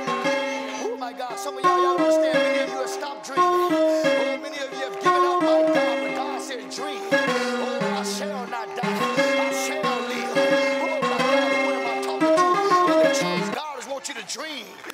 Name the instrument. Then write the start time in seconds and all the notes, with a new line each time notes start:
sitar
Already playing: G4
0.07 A#3
0.24 C4
1.30 G4
1.64 F4
1.98 D#4
2.34 C4
2.67 G4
3.37 F4
3.70 D#4
4.04 C4
4.72 G4
5.05 F4
5.40 D#4
5.67 D#4
5.75 C4
6.09 G4
6.78 G4
7.11 C4
7.27 A#3
7.81 G3
8.47 G4
8.83 G3
9.00 A#3
9.17 C4
9.51 G4
9.83 A#3
10.16 G4
10.35 C4
10.51 C4
11.02 A#3
11.19 B3
11.34 C4
11.52 G4
11.86 G4
12.21 D#4
12.37 F4
12.54 G4
12.70 F4
12.87 D#4
13.03 C4
13.21 F3
13.37 G3